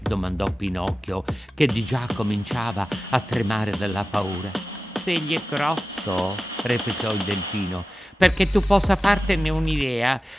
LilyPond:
<<
  \new Staff \with { instrumentName = "808-style bass" } { \clef bass \time 4/4 \key bes \lydian \tempo 4 = 147 c,1 | g,,1 | d,1 | bes,,1 |
c,2 r2 | g,,1 | }
  \new DrumStaff \with { instrumentName = "Drums" } \drummode { \time 4/4 <hh bd>8 hh8 <hh bd>8 hh8 <hh bd>8 hh8 <hh bd>8 hh8 | <hh bd sn>8 hh8 <hh bd sn>8 hh8 <hh bd sn>8 hh8 <hh bd sn>8 hh8 | <hh bd sn>8 hh8 <hh bd sn>8 hh8 <hh bd sn>8 hh8 <hh bd sn>8 hh8 | <hh bd sn>8 <hh sn>8 <hh bd sn>8 <hh sn>8 <hh bd sn>8 <hh sn>8 <hh bd sn>8 <hh sn>8 |
<hh bd sn>16 sn16 <hh sn>16 sn16 <hh bd sn>16 sn16 <hh sn>16 sn16 r4 r4 | <cymc hh bd>8 hh8 hh8 <hh bd>32 hh32 hh32 hh32 <hh sn>8 hh8 hh8 hh32 hh32 hh16 | }
>>